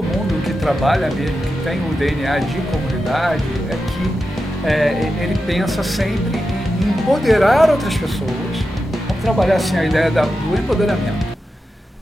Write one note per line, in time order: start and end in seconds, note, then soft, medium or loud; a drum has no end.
0.00 0.11 G1 loud
0.00 0.12 G2 loud
0.00 0.13 D3 medium
0.00 0.13 G3 medium
0.00 1.10 C5 loud
0.13 0.29 C1 medium
0.13 0.26 C2 medium
0.13 0.27 G2 medium
0.13 kick medium
0.13 crash medium
0.29 0.45 F1 loud
0.29 0.45 F2 medium
0.29 0.45 C3 loud
0.29 0.46 F3 medium
0.29 kick loud
0.29 crash medium
0.45 0.61 C1 medium
0.45 0.59 C2 medium
0.45 0.59 G2 medium
0.45 snare loud
0.45 crash medium
0.62 0.78 C1 loud
0.62 0.77 C2 medium
0.62 0.77 G2 medium
0.62 0.78 C3 loud
0.62 kick loud
0.62 crash medium
0.78 0.94 C1 medium
0.78 0.91 C2 medium
0.78 0.92 G2 medium
0.78 kick medium
0.78 crash medium
0.94 1.10 D#1 medium
0.94 1.10 D#2 medium
0.94 1.11 A#2 loud
0.94 1.11 D#3 loud
0.94 kick loud
0.94 crash medium
1.10 1.27 C1 medium
1.10 1.24 C2 medium
1.10 1.24 G2 medium
1.10 1.71 A#4 loud
1.10 snare loud
1.10 crash medium
1.27 1.43 F1 loud
1.27 1.43 F2 loud
1.27 1.43 C3 loud
1.27 1.43 F3 loud
1.27 kick loud
1.27 crash medium
1.43 1.74 F1 loud
1.43 1.75 F2 medium
1.43 1.75 C3 loud
1.43 1.76 F3 loud
1.43 kick loud
1.43 crash medium
1.60 crash medium
1.76 1.92 C1 loud
1.76 1.91 C2 medium
1.76 1.92 G2 medium
1.76 1.91 C3 loud
1.76 high tom medium
1.92 2.08 F1 medium
1.92 2.07 F2 medium
1.92 2.08 C3 medium
1.92 2.08 F3 loud
1.92 floor tom medium
2.08 2.39 C1 medium
2.08 2.41 C2 medium
2.08 2.41 G2 loud
2.08 2.41 C3 medium
2.08 kick loud
2.08 crash medium
2.26 2.42 G5 loud
2.26 crash medium
2.41 2.72 A#1 medium
2.41 2.72 A#2 medium
2.41 2.73 F3 medium
2.41 2.74 A#3 medium
2.41 2.58 F5 medium
2.41 snare loud
2.41 crash medium
2.57 2.75 D#5 medium
2.57 crash medium
2.73 2.89 D#1 loud
2.73 2.89 D#2 loud
2.73 2.89 A#2 loud
2.73 2.90 D#3 loud
2.73 2.93 C5 medium
2.73 kick loud
2.73 crash medium
2.89 3.06 C1 medium
2.89 3.05 C2 medium
2.89 3.06 G2 medium
2.89 3.08 D#5 medium
2.89 kick medium
2.89 crash medium
3.05 3.37 A#1 medium
3.05 3.38 A#2 medium
3.05 3.38 F3 loud
3.05 3.39 A#3 loud
3.05 3.24 C5 medium
3.05 snare loud
3.05 crash medium
3.23 3.42 A#4 medium
3.23 crash medium
3.39 3.55 C1 loud
3.39 3.54 C2 medium
3.39 3.54 G2 medium
3.39 3.56 C3 loud
3.39 3.57 G4 medium
3.39 kick loud
3.39 crash medium
3.55 3.71 C1 medium
3.55 3.69 C2 medium
3.55 3.69 G2 medium
3.55 3.74 A#4 medium
3.55 kick medium
3.55 crash medium
3.71 3.87 A#1 medium
3.71 3.88 A#2 medium
3.71 3.88 F3 medium
3.71 3.89 A#3 loud
3.71 4.05 C5 loud
3.71 snare loud
3.71 crash medium
3.88 4.04 D#1 loud
3.88 4.04 D#2 medium
3.88 4.05 A#2 medium
3.88 4.05 D#3 loud
3.88 kick loud
3.88 crash medium
4.04 4.20 C1 medium
4.04 4.18 C2 medium
4.04 4.18 G2 medium
4.04 kick loud
4.04 crash medium
4.21 4.36 G1 loud
4.21 4.37 G2 medium
4.21 4.37 D3 medium
4.21 4.37 G3 loud
4.21 kick loud
4.21 crash medium
4.37 4.68 F#1 medium
4.37 4.70 F#2 medium
4.37 4.70 C#3 medium
4.37 4.70 F#3 loud
4.37 snare loud
4.37 crash medium
4.46 snare soft
4.53 crash medium
4.70 5.00 A#1 loud
4.70 5.03 A#2 loud
4.70 5.04 F3 loud
4.70 5.04 A#3 loud
4.70 kick loud
4.70 crash medium
4.87 5.03 G5 loud
4.87 crash medium
5.02 5.33 G#1 loud
5.02 5.35 G#2 medium
5.02 5.36 D#3 medium
5.02 5.36 G#3 loud
5.02 5.20 F5 medium
5.02 snare loud
5.02 crash medium
5.19 5.36 D#5 loud
5.19 crash medium
5.35 5.50 C2 loud
5.35 5.52 C3 medium
5.35 5.52 G3 loud
5.35 5.52 C4 loud
5.35 kick loud
5.35 crash medium
5.39 5.55 C5 medium
5.51 5.67 A#1 medium
5.51 5.68 A#2 medium
5.51 5.68 F3 medium
5.51 5.71 D#5 medium
5.51 kick medium
5.51 crash medium
5.68 5.98 G#1 loud
5.68 6.00 G#2 medium
5.68 6.00 D#3 loud
5.68 6.01 G#3 loud
5.68 5.85 C5 medium
5.68 snare loud
5.68 crash medium
5.84 6.03 A#4 medium
5.84 crash medium
6.00 6.16 A#1 medium
6.00 6.16 A#2 loud
6.00 6.17 F3 medium
6.00 6.17 A#3 loud
6.00 6.18 G4 loud
6.00 kick loud
6.00 crash medium
6.17 6.32 A#1 medium
6.17 6.30 A#2 medium
6.17 6.30 F3 medium
6.17 6.34 A#4 loud
6.17 kick medium
6.17 crash medium
6.33 6.49 G#1 loud
6.33 6.49 G#2 loud
6.33 6.49 D#3 medium
6.33 6.49 G#3 loud
6.33 6.66 F5 medium
6.33 snare loud
6.33 crash medium
6.49 6.65 C2 loud
6.49 6.65 C3 medium
6.49 6.66 G3 medium
6.49 6.66 C4 medium
6.49 kick loud
6.49 crash medium
6.66 6.81 A#1 medium
6.66 6.79 A#2 medium
6.66 6.79 F3 medium
6.66 kick loud
6.66 crash medium
6.82 6.97 F2 medium
6.82 6.98 F3 medium
6.82 6.98 C4 medium
6.82 6.98 F4 loud
6.82 kick loud
6.82 crash medium
6.90 6.99 A#5 medium
6.98 7.29 D#2 medium
6.98 7.30 D#3 loud
6.98 7.30 A#3 loud
6.98 7.31 D#4 loud
6.98 7.12 G5 loud
6.98 snare loud
6.98 crash medium
7.12 7.21 A#5 medium
7.12 crash medium
7.23 7.32 G5 medium
7.29 7.61 C1 loud
7.29 7.62 C2 medium
7.29 7.63 G2 loud
7.29 7.63 C3 loud
7.29 kick loud
7.29 crash medium
7.33 7.95 C6 loud
7.48 crash medium
7.63 7.94 A#1 medium
7.63 7.94 A#2 medium
7.63 7.95 F3 loud
7.63 7.96 A#3 medium
7.63 snare loud
7.63 crash medium
7.80 crash medium
7.95 8.11 D#1 loud
7.95 8.11 D#2 loud
7.95 8.11 A#2 loud
7.95 8.12 D#3 loud
7.95 kick loud
7.95 crash medium
8.12 8.27 C1 medium
8.12 8.25 C2 medium
8.12 8.25 G2 medium
8.12 kick medium
8.12 crash medium
8.28 8.59 A#1 loud
8.28 8.60 A#2 medium
8.28 8.61 F3 loud
8.28 8.61 A#3 loud
8.28 snare loud
8.28 crash medium
8.36 snare soft
8.44 crash medium
8.60 8.76 C1 loud
8.60 8.76 C2 loud
8.60 8.76 G2 loud
8.60 8.77 C3 loud
8.60 kick loud
8.60 crash medium
8.77 8.92 C1 medium
8.77 8.90 C2 medium
8.77 8.90 G2 medium
8.77 kick loud
8.77 crash medium
8.93 9.09 A#1 medium
8.93 9.09 A#2 loud
8.93 9.09 F3 loud
8.93 9.10 A#3 loud
8.93 snare loud
8.93 crash medium
9.09 9.25 D#1 loud
9.09 9.25 D#2 medium
9.09 9.26 A#2 medium
9.09 9.26 D#3 medium
9.09 kick loud
9.09 crash medium
9.25 9.41 C1 medium
9.25 9.39 C2 medium
9.25 9.39 G2 medium
9.25 kick loud
9.25 crash medium
9.41 9.57 G1 loud
9.41 9.57 G2 loud
9.41 9.58 D3 loud
9.41 9.58 G3 loud
9.41 kick loud
9.41 crash medium
9.50 9.60 A#5 loud
9.58 9.89 F#1 medium
9.58 9.90 F#2 medium
9.58 9.90 C#3 loud
9.58 9.90 F#3 loud
9.58 9.71 F#5 loud
9.58 snare loud
9.58 crash medium
9.72 9.81 A#5 loud
9.72 crash medium
9.82 9.92 F#5 loud
9.90 10.22 A#1 loud
9.90 10.23 A#2 loud
9.90 10.23 F3 loud
9.90 10.23 A#3 loud
9.90 10.55 A#5 loud
9.90 kick loud
9.90 crash loud
10.07 crash medium
10.23 10.54 G#1 loud
10.23 10.56 G#2 medium
10.23 10.55 D#3 loud
10.23 10.56 G#3 loud
10.23 snare loud
10.23 crash medium
10.40 crash medium
10.56 10.72 C2 loud
10.56 10.72 C3 loud
10.56 10.72 G3 loud
10.56 10.72 C4 loud
10.56 kick loud
10.56 crash medium
10.73 10.88 A#1 medium
10.73 10.86 A#2 medium
10.73 10.86 F3 medium
10.73 11.05 D#5 loud
10.73 kick medium
10.73 crash medium
10.89 11.19 G#1 loud
10.89 11.20 G#2 loud
10.89 11.21 D#3 loud
10.89 11.21 G#3 loud
10.89 snare loud
10.89 crash medium
10.97 snare soft
11.05 11.34 F5 loud
11.05 crash medium
11.21 11.34 A#1 loud
11.21 11.34 A#2 loud
11.21 11.34 F3 loud
11.21 11.34 A#3 loud
11.21 kick loud
11.21 crash medium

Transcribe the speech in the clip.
mundo que trabalha mesmo, que tem o DNA de comunidade, é que é, ele pensa sempre em, em empoderar outras pessoas, Vamos trabalhar assim a ideia da, do empoderamento.